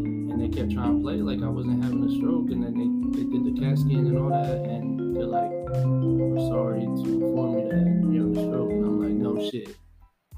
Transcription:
Already playing: A2 D4
0.05 A3
0.31 E2
0.57 G#3
0.84 D4
1.10 G#3
1.38 B2
1.65 B3
1.93 C#4
2.21 B3
2.48 F#3
2.76 B3
3.03 C#4
3.32 B3
3.59 D3
3.77 C4
3.95 F4
4.13 C5
4.30 F5
4.48 C5
4.65 A3
4.82 C4
4.99 F4
5.15 C5
5.33 F5
5.51 C5
5.67 C3
5.85 C4
6.02 E4
6.19 C5
6.36 E5
6.55 C5
6.71 G3
6.87 C4
7.04 E4
7.21 C5
7.37 E5
7.53 C5
7.71 F3
7.87 G#3
8.03 D#4
8.20 G#4
8.37 D#5
8.54 G#4
8.70 G#3
8.87 D#4
9.03 G#3
9.20 G#4
9.36 D#5

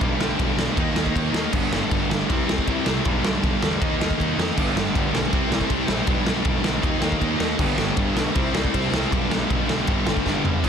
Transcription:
0.00 B1 G2 B2 D3 G3 B3 D4, kick, ride
0.18 B1 G2 B2 D3 G3 B3 D4, snare
0.38 B1 G2 B2 D3 G3 B3 D4, kick, ride
0.56 B1 G2 B2 D3 G3 B3 D4, snare
0.76 D#2 D#3 G3 A#3 D#4, kick, ride
0.95 D#2 D#3 G3 A#3 D#4, snare
1.06 kick
1.14 D#2 D#3 G3 A#3 D#4, kick, ride
1.33 D#2 D#3 G3 A#3 D#4, snare
1.52 G1 G2 D3 G3 B3 D4, kick, crash
1.70 G1 G2 D3 G3 B3 D4, snare
1.90 G1 G2 D3 G3 B3 D4, kick, ride
2.09 G1 G2 D3 G3 B3 D4, snare
2.29 C2 C3 G3 C4 E4, kick, ride
2.47 C2 C3 G3 C4 E4, snare
2.58 kick
2.67 C2 C3 G3 C4 E4, kick, ride
2.86 C2 C3 G3 C4 E4, snare
3.04 B1 G2 B2 D3 G3 B3 D4, kick, ride
3.23 B1 G2 B2 D3 G3 B3 D4, snare
3.43 B1 G2 B2 D3 G3 B3 D4, kick, ride
3.61 E2 G2 B2 D3 G3 B3 D4, snare
3.80 D#2 D#3 G3 A#3 D#4, kick, ride
3.99 D#2 D#3 G3 A#3 D#4, snare
4.10 kick
4.18 D#2 D#3 G3 A#3 D#4, kick, ride
4.37 F2 D#3 G3 A#3 D#4, snare
4.55 G1 G2 D3 G3 B3 D4, kick, crash
4.74 G1 G2 D3 G3 B3 D4, snare
4.93 G1 G2 D3 G3 B3 D4, kick, ride
5.12 B1 G2 D3 G3 B3 D4, snare
5.30 C2 C3 G3 C4 E4, kick, ride
5.35 C3
5.51 C2 C3 G3 C4 E4, snare
5.61 kick
5.69 C2 C3 G3 C4 E4, kick, ride
5.87 A#1 C3 G3 C4 E4, snare
6.06 B1 G2 B2 D3 G3 B3 D4, kick, ride
6.24 B1 G2 B2 D3 G3 B3 D4, snare
6.43 B1 G2 B2 D3 G3 B3 D4, kick, ride
6.62 B1 G2 B2 D3 G3 B3 D4, snare
6.81 D#2 D#3 G3 A#3 D#4, kick, ride
6.99 D#2 D#3 G3 A#3 D#4, snare
7.12 kick
7.18 D#2 D#3 G3 A#3 D#4, kick, ride
7.37 D#2 D#3 G3 A#3 D#4, snare
7.56 G1 G2 D3 G3 B3 D4, kick, crash
7.76 G1 G2 D3 G3 B3 D4, snare
7.96 G1 G2 D3 G3 B3 D4, kick, ride
8.16 B1 G2 D3 G3 B3 D4, snare
8.33 C2 C3 G3 C4 E4, kick, ride
8.53 C2 C3 G3 C4 E4, snare
8.64 kick
8.73 C2 C3 G3 C4 E4, kick, ride
8.92 C2 C3 G3 C4 E4, snare
9.12 B1 G2 B2 D3 G3 B3 D4, kick, ride
9.30 B1 G2 B2 D3 G3 B3 D4, snare
9.50 B1 G2 B2 D3 G3 B3 D4, kick, ride
9.67 B1 G2 B2 D3 G3 B3 D4, snare
9.87 G1 G2 D3 G3 B3 D4, kick, ride
10.05 G1 G2 D3 G3 B3 D4, snare
10.17 kick
10.25 G1 G2 D3 G3 B3 D4, kick, snare
10.43 F#1 G2 D3 G3 B3 D4, floor tom
10.63 F1 F2 C3 F3 A3, kick, crash

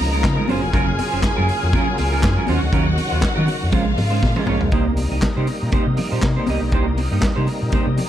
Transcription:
Already playing: C#3 F3 A#3 D#4 A#4 A#5
0.00 C#2
0.12 G#3 D#4 F4 A#4
0.23 C#3, muted clean electric guitar stroke, kick, snare, clap, closed hi-hat, high conga
0.37 G#3 D#4 F4 A#4
0.48 F#1 C#3 F#3 C#4 F4 G#4 C5 G#5, open hi-hat, high conga
0.62 F1, muted clean electric guitar stroke
0.73 F#1 F#3 C#4 F4 A#4, kick, closed hi-hat
0.87 muted clean electric guitar stroke
0.98 muted clean electric guitar stroke, open hi-hat, muted conga
1.12 F#1 F#3 C#4 F4 C5
1.22 muted clean electric guitar stroke, muted fingered electric bass stroke, kick, snare, clap, closed hi-hat, high conga
1.36 F#2 F#3 C#4 F4 A#4
1.48 muted clean electric guitar stroke, open hi-hat
1.62 F2, muted clean electric guitar stroke
1.73 F#3 C#4 F4 A#4, kick, closed hi-hat, muted conga
1.87 muted clean electric guitar stroke
1.98 C#2, muted clean electric guitar stroke, open hi-hat, muted conga
2.12 F#3 C#4 F4 A#4
2.22 F#2, muted clean electric guitar stroke, kick, snare, clap, closed hi-hat, high conga
2.37 F#3 C#4 F4 A#4
2.47 D#2 C#3 D#3 F#3 C#4 F4 F#4 C5 F#5, open hi-hat, high conga
2.62 D2, muted clean electric guitar stroke
2.72 D#2 F#3 C#4 F4 A#4, kick, closed hi-hat
2.87 muted clean electric guitar stroke
2.97 muted clean electric guitar stroke, open hi-hat, muted conga
3.11 D#2 F#3 C#4 F4 C5
3.21 muted clean electric guitar stroke, muted fingered electric bass stroke, kick, snare, clap, closed hi-hat, high conga
3.36 D#3 F#3 C#4 F4 A#4
3.47 muted clean electric guitar stroke, open hi-hat, muted conga
3.61 F2, muted clean electric guitar stroke
3.72 A#1 C3 G#3 A#3 C#4 F4 C5 F5, kick, closed hi-hat, muted conga, low conga
3.86 muted clean electric guitar stroke
3.97 G#2, muted clean electric guitar stroke, open hi-hat, muted conga, low conga
4.10 G#3 C#4 F4 C5
4.22 A#2, muted clean electric guitar stroke, kick, snare, high conga
4.36 G#3 C#4 F4 C5, high tom
4.47 A#1 G#3 C#4 F4 C#5, mid tom, high conga
4.61 B1, muted clean electric guitar stroke, floor tom
4.72 C2 C3 G3 A#3 D#4 G4 C5, kick, closed hi-hat
4.86 muted clean electric guitar stroke
4.97 muted clean electric guitar stroke, open hi-hat, muted conga
5.11 C2 A#3 D#4 G4 D#5
5.21 muted clean electric guitar stroke, muted fingered electric bass stroke, kick, snare, clap, closed hi-hat, high conga
5.37 C3 A#3 D#4 G4 C5
5.47 muted clean electric guitar stroke, open hi-hat, muted conga
5.62 A#2, muted clean electric guitar stroke
5.72 A#3 D#4 G4 C5, muted fingered electric bass stroke, kick, closed hi-hat, muted conga
5.86 C3, muted clean electric guitar stroke
5.97 muted clean electric guitar stroke, open hi-hat, muted conga, low conga
6.12 A#2 A#3 D#4 G4 C5
6.22 C3, muted clean electric guitar stroke, kick, snare, clap, closed hi-hat, high conga
6.37 A#3 D#4 G4 C5
6.46 C2 A#3 D#4 G4 D#5, open hi-hat, high conga
6.61 B1, muted clean electric guitar stroke
6.72 C2 A#3 D#4 G4 C5, kick, closed hi-hat
6.87 muted clean electric guitar stroke
6.97 muted clean electric guitar stroke, open hi-hat, muted conga
7.11 G2 A#3 D#4 G4 D#5
7.21 muted fingered electric bass stroke, muted clean electric guitar stroke, kick, snare, clap, closed hi-hat, high conga
7.36 C3 A#3 D#4 G4 C5
7.47 muted clean electric guitar stroke, open hi-hat, muted conga
7.61 A#2, muted clean electric guitar stroke
7.72 A#3 D#4 G4 C5, muted fingered electric bass stroke, kick, closed hi-hat, muted conga
7.87 C3, muted clean electric guitar stroke
7.97 muted clean electric guitar stroke, open hi-hat, muted conga, low conga

